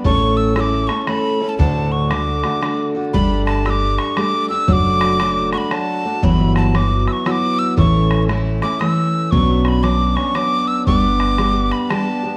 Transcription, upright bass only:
X:1
M:3/4
L:1/8
Q:"Swing" 1/4=116
K:D
V:1 name="Upright bass" clef=bass
A,,,4 z2 | D,,4 z2 | G,,,4 z2 | F,,,4 z2 |
G,,,4 z2 | A,,,4 z2 | B,,,4 z2 | G,,,4 z2 |]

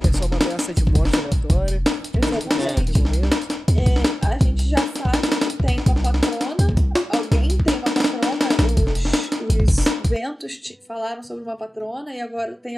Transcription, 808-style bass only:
X:1
M:4/4
L:1/8
Q:"Swing 16ths" 1/4=165
K:Fm
V:1 name="808-style bass" clef=bass
F,,,2 z2 A,,, F,,, z2 | F,,,2 z4 z E,,, | C,,2 z2 E,, C,, z2 | C,,2 z6 |
C,,2 z2 E,, C,, z2 | C,,2 z4 z B,,, | F,,,2 z2 A,,, F,,, z2 |]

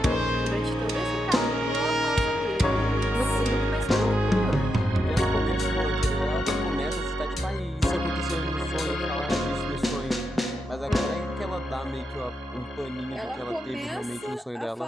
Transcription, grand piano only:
X:1
M:6/8
L:1/8
Q:3/8=45
K:Db
V:1 name="Grand piano"
[B,DEA_c=c]2 z [B,DEAB]2 z | [A,DEGd]2 z [A,CEGc]2 z | [A,DGB]2 z [A,DGd]2 z | [A,DFc]2 z [A,DFc]2 z |
[A,DFc]6 |]
V:2 name="Grand piano" clef=bass
B,,3 z3 | A,,3 A,,3 | A,,3 z3 | D,3 z3 |
D,,6 |]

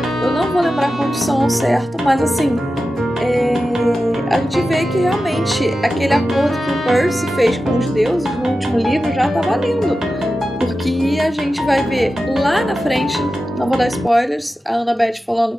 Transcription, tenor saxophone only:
X:1
M:4/4
L:1/8
Q:1/4=153
K:Bbdor
V:1 name="Tenor saxophone"
^D3 ^F4 z | z8 | z6 z C | C2 A, B, C2 z C |
D E2 F3 z2 | [K:Cm] z8 | z8 | z8 |
z8 |]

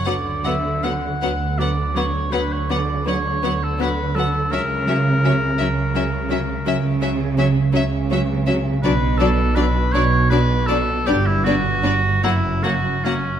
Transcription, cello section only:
X:1
M:12/8
L:1/8
Q:3/8=54
K:Bm
V:1 name="Cello section" clef=bass
D,3 D,3 D,3 D,3 | C,3 C,3 C,3 C,3 | B,,3 B,,3 G,,3 F,,3 |]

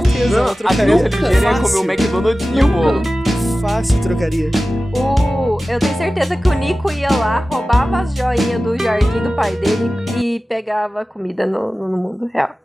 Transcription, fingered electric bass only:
X:1
M:4/4
L:1/8
Q:"Swing" 1/4=94
K:Cmix
V:1 name="Fingered electric bass" clef=bass
C,, z B,,,2 C,, z D,,2 | C,,2 B,,,2 A,,,2 G,,,2 | F,,,2 F,,2 _E,,2 D,, z | C,,2 F,,2 E,,2 G,,2 |]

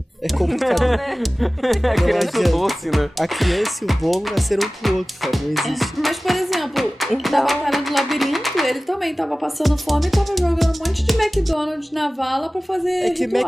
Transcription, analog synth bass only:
X:1
M:4/4
L:1/16
Q:"Swing 16ths" 1/4=125
K:Cdor
V:1 name="Analog synth bass" clef=bass
z2 D,,2 z2 D,,2 z2 C,, D,,2 z D,,2 | z16 | z16 | z16 |
z16 | z2 D,,2 z2 D,,2 z2 D,, D,,2 z A,,,2 |]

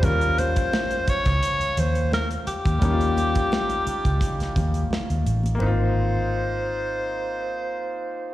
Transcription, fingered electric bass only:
X:1
M:4/4
L:1/16
Q:"Swing 16ths" 1/4=86
K:Ebmix
V:1 name="Fingered electric bass" clef=bass
E,,4 z3 D,, z2 E,,4 z E,, | E,,4 z3 D,, z2 E,,2 z E,, =A,,,2 | A,,,16 |]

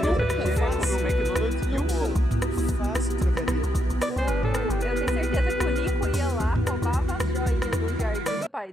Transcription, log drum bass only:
X:1
M:4/4
L:1/16
Q:"Swing 16ths" 1/4=113
K:Em
V:1 name="Log drum bass" clef=bass
D,,3 D,,3 C,,4 C,,2 z D,, C,,2 | C,,3 C,,3 B,,,2 C,, z B,,, C,, B,,, B,,, z C,, | G,,,3 G,,,3 B,,,4 B,,,2 z D,, E,,2 | E,,3 E,,3 D,,4 E,,2 z4 |]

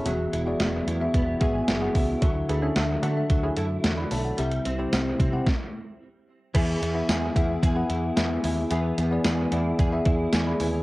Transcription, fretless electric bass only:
X:1
M:4/4
L:1/8
Q:1/4=111
K:Emix
V:1 name="Fretless electric bass" clef=bass
E,,, E,,, E,,, E,, E,,, G,,, F,,, C,, | D,, D,, D,, D, D,, F,, E,, B,,, | =C,, C,, C,, =C, z4 | E,, E,, E,, E,, E,, E,, E,, ^D,, |
E,, E,, E,, E,, E,, E,, E,, ^D,, |]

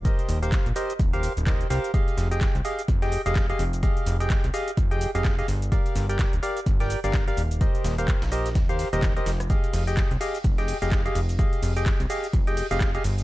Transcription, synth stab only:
X:1
M:4/4
L:1/16
Q:"Swing 16ths" 1/4=127
K:Fdor
V:1 name="Synth stab"
[GBce]3 [GBcf]2 z [GBce] z2 [GBcf]2 z [GBce]2 [GBcf]2 | [GAef]3 [GAeg]2 z [GAef] z2 [GAeg]2 [GAef]2 [GAef] z2 | [GAef]3 [GAeg]2 z [GAef] z2 [GAeg]2 [GAef]2 [GAef] z2 | [GBdf]3 [GBdg]2 z [GBdf] z2 [GBdg]2 [GBdf]2 [GBdf] z2 |
[GBce]3 [GBcf]2 z [GBce] z2 [GBcf]2 [GBce]2 [GBce] z2 | [GAef]3 [GAeg]2 z [GAef] z2 [GAeg]2 [GAef]2 [GAef] z2 | [GAef]3 [GAeg]2 z [GAef] z2 [GAeg]2 [GAef]2 [GAef] z2 |]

